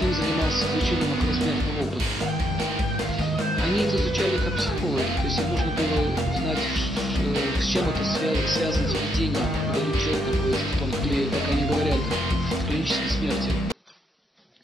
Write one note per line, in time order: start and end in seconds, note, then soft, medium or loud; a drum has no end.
0.00 0.18 G1 loud
0.00 0.19 G2 medium
0.00 0.20 G2 medium
0.00 0.20 D3 medium
0.00 0.21 D3 medium
0.00 0.20 G3 medium
0.00 0.22 G3 loud
0.00 0.39 D4 medium
0.00 0.42 D5 loud
0.00 kick loud
0.00 crash medium
0.21 0.37 D2 medium
0.21 1.78 G2 medium
0.21 1.80 D3 loud
0.21 1.80 G3 loud
0.21 snare medium
0.41 0.57 G1 loud
0.41 1.57 B3 medium
0.41 1.56 B4 medium
0.41 kick loud
0.41 crash medium
0.61 0.77 G1 medium
0.61 snare loud
0.80 0.96 F1 medium
0.80 1.39 G2 medium
0.80 1.39 D3 medium
0.80 1.38 G3 medium
0.80 kick loud
0.80 crash medium
1.01 1.16 G1 medium
1.01 snare loud
1.21 1.36 F2 medium
1.21 kick loud
1.21 crash medium
1.39 1.56 G1 medium
1.39 1.79 G2 medium
1.39 1.79 D3 medium
1.39 1.78 G3 medium
1.39 snare loud
1.60 1.76 G1 medium
1.60 kick loud
1.60 crash medium
1.80 1.96 G1 medium
1.80 snare medium
2.00 2.19 G#1 medium
2.00 2.19 G#2 medium
2.00 2.19 D#3 loud
2.00 2.19 G#3 loud
2.00 kick loud
2.00 crash loud
2.00 crash medium
2.20 2.39 G#1 medium
2.20 2.38 G#2 medium
2.20 2.38 D#3 medium
2.20 2.97 G5 medium
2.20 snare loud
2.40 2.59 F1 medium
2.40 2.58 G#2 medium
2.40 2.58 D#3 medium
2.40 kick loud
2.40 crash medium
2.59 2.79 G#1 medium
2.59 2.78 G#2 medium
2.59 2.78 D#3 medium
2.59 2.78 G#3 loud
2.59 snare loud
2.79 2.98 G#1 medium
2.79 2.97 G#2 medium
2.79 2.97 D#3 medium
2.79 kick loud
2.79 crash medium
2.99 3.18 G#1 medium
2.99 3.17 G#2 medium
2.99 3.17 D#3 medium
2.99 3.19 F5 medium
2.99 snare loud
3.09 kick medium
3.19 3.38 D#2 loud
3.19 3.36 G#2 medium
3.19 3.37 D#3 medium
3.19 3.39 D#5 medium
3.19 kick loud
3.19 crash medium
3.38 3.60 G#2 medium
3.38 3.57 G#2 medium
3.38 3.57 D#3 medium
3.38 3.57 G#3 medium
3.38 3.59 C5 medium
3.38 snare loud
3.58 3.78 G1 medium
3.58 3.77 G2 loud
3.58 3.77 D3 loud
3.58 3.78 G3 medium
3.58 4.75 B4 medium
3.58 kick loud
3.58 crash medium
3.78 3.97 G1 medium
3.78 3.96 G2 medium
3.78 3.97 D3 medium
3.78 snare loud
3.98 4.17 F1 medium
3.98 4.16 G2 medium
3.98 4.16 D3 medium
3.98 kick loud
3.98 crash medium
4.18 4.37 G1 medium
4.18 4.36 G2 medium
4.18 4.37 D3 medium
4.18 4.37 G3 medium
4.18 snare loud
4.38 4.57 G1 loud
4.38 4.56 G2 medium
4.38 4.56 D3 medium
4.38 kick loud
4.38 crash medium
4.57 4.77 G1 medium
4.57 4.75 G2 medium
4.57 4.76 D3 medium
4.57 snare loud
4.68 kick loud
4.77 4.97 D2 medium
4.77 4.95 G2 medium
4.77 4.95 D3 medium
4.77 kick medium
4.77 crash medium
4.97 5.17 F1 medium
4.97 5.16 F2 medium
4.97 5.16 C3 medium
4.97 5.17 F3 medium
4.97 5.17 F5 loud
4.97 snare loud
5.17 5.36 F1 loud
5.17 5.35 F2 medium
5.17 5.35 C3 medium
5.17 5.37 G5 medium
5.17 kick loud
5.17 crash medium
5.37 5.56 F1 medium
5.37 5.55 F2 medium
5.37 5.55 C3 medium
5.37 5.59 F5 loud
5.37 snare loud
5.57 5.76 D2 medium
5.57 5.75 F2 medium
5.57 5.75 C3 medium
5.57 5.77 G5 loud
5.57 kick loud
5.57 crash medium
5.76 5.96 F1 medium
5.76 5.95 F2 loud
5.76 5.95 C3 medium
5.76 5.96 F3 loud
5.76 5.97 F5 loud
5.76 snare loud
5.97 6.16 F1 medium
5.97 6.14 F2 medium
5.97 6.15 C3 medium
5.97 6.18 G5 medium
5.97 kick loud
5.97 crash medium
6.16 6.36 F1 medium
6.16 6.34 F2 medium
6.16 6.34 C3 medium
6.16 6.55 F5 loud
6.16 snare loud
6.26 kick medium
6.36 6.56 C2 loud
6.36 6.54 F2 medium
6.36 6.54 C3 medium
6.36 6.55 F3 medium
6.36 kick loud
6.36 crash medium
6.56 6.76 C2 medium
6.56 6.75 C3 medium
6.56 6.75 G3 medium
6.56 6.75 C4 medium
6.56 snare loud
6.76 6.95 C2 loud
6.76 6.94 C3 medium
6.76 6.94 G3 medium
6.76 kick loud
6.76 crash medium
6.96 7.15 C2 medium
6.96 7.14 C3 medium
6.96 7.14 G3 medium
6.96 snare loud
7.16 7.35 A1 medium
7.16 7.34 C3 medium
7.16 7.34 G3 medium
7.16 kick loud
7.16 crash medium
7.35 7.55 C2 medium
7.35 7.54 C3 medium
7.35 7.54 G3 loud
7.35 7.55 C4 loud
7.35 snare loud
7.55 7.75 C2 loud
7.55 7.73 C3 medium
7.55 7.74 G3 medium
7.55 kick loud
7.55 crash medium
7.74 7.95 C2 medium
7.74 7.93 C3 medium
7.74 7.93 G3 medium
7.74 7.95 D#5 loud
7.74 7.95 G5 medium
7.74 snare loud
7.85 kick loud
7.95 8.14 G1 medium
7.95 8.13 C3 medium
7.95 8.13 G3 medium
7.95 8.14 C4 medium
7.95 8.14 A#4 medium
7.95 8.15 D#5 loud
7.95 kick loud
7.95 crash medium
8.14 8.34 C3 medium
8.14 8.33 C3 medium
8.14 8.33 G3 medium
8.14 8.93 C5 medium
8.14 snare loud
8.34 8.54 G#1 medium
8.34 8.53 G#2 medium
8.34 8.53 D#3 medium
8.34 8.54 G#3 medium
8.34 kick loud
8.34 crash medium
8.54 8.74 G#1 medium
8.54 8.72 G#2 medium
8.54 8.72 D#3 medium
8.54 snare loud
8.74 8.94 F1 loud
8.74 8.92 G#2 medium
8.74 8.93 D#3 medium
8.74 kick loud
8.74 crash medium
8.94 9.14 G#1 medium
8.94 9.13 G#2 loud
8.94 9.13 D#3 loud
8.94 9.14 G#3 loud
8.94 snare loud
9.14 9.33 G#1 medium
9.14 9.32 G#2 medium
9.14 9.32 D#3 medium
9.14 kick loud
9.14 crash medium
9.34 9.53 G#1 medium
9.34 9.52 G#2 medium
9.34 9.52 D#3 medium
9.34 9.54 D#5 medium
9.34 9.54 G5 loud
9.34 snare loud
9.44 kick loud
9.54 9.73 D#2 loud
9.54 9.72 G#2 medium
9.54 9.72 D#3 loud
9.54 9.73 A#4 medium
9.54 9.74 D#5 loud
9.54 kick loud
9.54 crash medium
9.73 9.93 G#2 medium
9.73 9.92 G#2 medium
9.73 9.92 D#3 medium
9.73 9.92 G#3 medium
9.73 10.52 G4 loud
9.73 snare loud
9.93 10.13 G1 loud
9.93 10.12 G2 medium
9.93 10.12 D3 medium
9.93 10.13 G3 loud
9.93 kick loud
9.93 crash medium
10.13 10.32 G1 medium
10.13 10.31 G2 medium
10.13 10.32 D3 medium
10.13 snare loud
10.33 10.52 F1 loud
10.33 10.51 G2 medium
10.33 10.51 D3 medium
10.33 kick loud
10.33 crash medium
10.53 10.72 G1 medium
10.53 10.72 G2 medium
10.53 10.72 D3 loud
10.53 10.72 G3 medium
10.53 snare loud
10.72 10.92 G1 medium
10.72 10.91 G2 medium
10.72 10.91 D3 medium
10.72 kick loud
10.72 crash medium
10.93 11.12 G1 medium
10.93 11.11 G2 medium
10.93 11.11 D3 medium
10.93 snare loud
11.02 kick medium
11.12 11.32 D2 medium
11.12 11.31 G2 medium
11.12 11.31 D3 loud
11.12 kick loud
11.12 crash medium
11.32 11.51 F1 medium
11.32 11.51 F2 medium
11.32 11.52 C3 loud
11.32 11.52 F3 medium
11.32 11.52 D#5 loud
11.32 snare medium
11.52 11.71 F1 loud
11.52 11.70 F2 medium
11.52 11.71 C3 medium
11.52 11.72 F5 loud
11.52 kick loud
11.52 crash medium
11.71 11.91 F1 medium
11.71 11.90 F2 medium
11.71 11.90 C3 medium
11.71 11.92 G5 loud
11.71 snare loud
11.91 12.10 D2 medium
11.91 12.09 F2 medium
11.91 12.10 C3 medium
11.91 12.11 C6 medium
11.91 kick loud
11.91 crash medium
12.11 12.30 F1 medium
12.11 12.29 F2 medium
12.11 12.30 C3 loud
12.11 12.31 F3 loud
12.11 12.51 C6 loud
12.11 snare loud
12.30 12.50 F1 medium
12.30 12.49 F2 medium
12.30 12.49 C3 medium
12.30 kick loud
12.30 crash medium
12.50 12.70 F1 medium
12.50 12.69 F2 medium
12.50 12.69 C3 medium
12.50 snare loud
12.61 kick loud
12.70 12.90 C2 loud
12.70 12.89 F2 medium
12.70 12.89 C3 medium
12.70 12.90 F3 medium
12.70 kick loud
12.70 crash medium
12.90 13.10 C2 medium
12.90 13.09 C3 loud
12.90 13.09 G3 loud
12.90 13.10 C4 loud
12.90 snare loud
13.10 13.30 C2 loud
13.10 13.28 C3 medium
13.10 13.28 G3 medium
13.10 kick loud
13.10 crash medium
13.30 13.49 C2 loud
13.30 13.48 C3 medium
13.30 13.48 G3 medium
13.30 snare loud
13.50 13.69 A1 loud
13.50 13.68 C3 medium
13.50 13.68 G3 medium
13.50 kick loud
13.50 crash medium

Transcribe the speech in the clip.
ним занимался изучением околосмертного опыта. Они это изучали как психологи, то есть им нужно было узнать, с чем это связано, эти видения, когда человек находится в тонком, или, как они говорят, в клинической смерти.